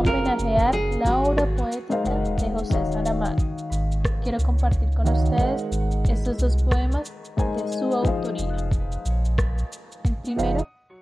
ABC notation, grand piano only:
X:1
M:4/4
L:1/16
Q:"Swing 16ths" 1/4=90
K:Ebdor
V:1 name="Grand piano"
[G,DABf]8 z3 [A,EBcf] [A,EBcg] z3 | [E,EGdf]12- [E,EGdf]2 [E,EGdf]2 | [A,EBcg]12 [A,EBca]4 | [F,EAcf]12- [F,EAcf]2 [F,EAcf]2 |]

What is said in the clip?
homenajear la obra poética de José Saramago quiero compartir con ustedes estos dos poemas de su autoría. El primero